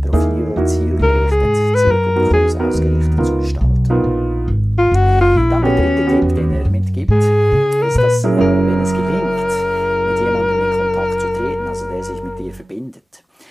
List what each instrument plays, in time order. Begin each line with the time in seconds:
Already playing: upright bass C#2
0.13 upright bass D#2, upright piano A#3 D#4 E4 G#4
0.56 upright bass E2, upright piano A#3 D#4 E4 F#4
0.99 upright bass C#2, alto saxophone A#4
1.31 alto saxophone G#4
1.43 upright bass G#2
1.75 alto saxophone B4
1.87 upright bass F#2
1.91 alto saxophone A#4
2.16 upright piano B3 D#4 F#4 A#4
2.31 upright bass E2, alto saxophone G#4
2.59 upright piano B3 D#4 F#4 A#4
2.74 upright bass D#2
3.18 upright bass C#2, upright piano B3 D#4 F4 A#4
3.61 upright bass B1
3.90 upright piano B3 D#4 F4 A#4
4.04 upright bass A#1
4.48 upright bass G#1
4.78 alto saxophone F4
4.91 upright bass F#1, alto saxophone F#4
5.21 alto saxophone F4
5.35 upright bass A#1, alto saxophone E4
5.62 upright piano B3 C#4 F#4 G4, alto saxophone C#4
5.78 upright bass D#2
6.06 upright piano B3 C#4 F#4 G4
6.22 upright bass E2
6.37 upright bass D#2
6.51 upright bass C#2
6.65 upright bass F#2
7.08 upright bass G#2, alto saxophone G#4
7.52 upright bass C#3
7.82 alto saxophone A#4
7.95 upright bass A#2, alto saxophone B4
8.24 upright piano F#3 C#4 E4 G#4 A#4
8.37 upright bass F#1, upright piano F#2 F#3 E4 G#4 A#4, alto saxophone A#4